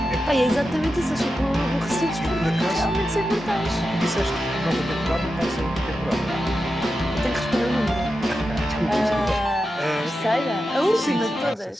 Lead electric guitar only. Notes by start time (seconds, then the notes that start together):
Already playing: A5
1.90 A5
2.09 G5
2.28 E5
2.44 G5
2.62 A5
3.49 E5 G5
3.65 E5 G5
3.83 E5 G5
4.01 G4 E5
4.19 G4 E5
4.35 G4 E5
4.52 A4 D5
4.71 A4 D5
4.89 A4 D5
5.05 E5
6.28 E5 G5
6.45 E5 G5
6.63 E5 G5
6.82 G4 E5
7.00 G4 E5
7.18 F4 D5
7.35 F4 D5
7.52 F4 D5
7.72 F4 D5
7.88 F5
9.12 D6
9.29 C6
9.45 A5
9.63 F3 F4 G5
9.82 E3 E4 A5
10.33 E3 E4
10.69 C4 C5
10.85 C4 C5
11.03 D4 D5
11.36 C4 C5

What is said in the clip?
Epá. Pá, é exatamente isso, eles ficam aborrecidos Eu, porque por acaso- realmente são imortais. Tu disseste nova temporada, estás em que temporada? Eu tenho que responder o número. Ah, desculpa, desculpa. Ah, Ah, terceira? A última sim, de ah, todas.